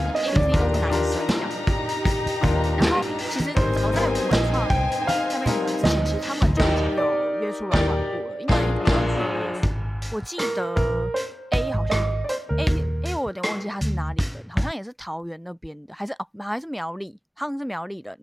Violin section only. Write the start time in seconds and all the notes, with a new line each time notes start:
Already playing: D#4 C5 G#5
0.54 D#4 G4 A#5
3.57 D#4 C5 G#5
6.60 D#4 D5 G5
7.74 D#4 D5 G5
8.50 D4 A#4 F5
8.88 D4 A#4 F5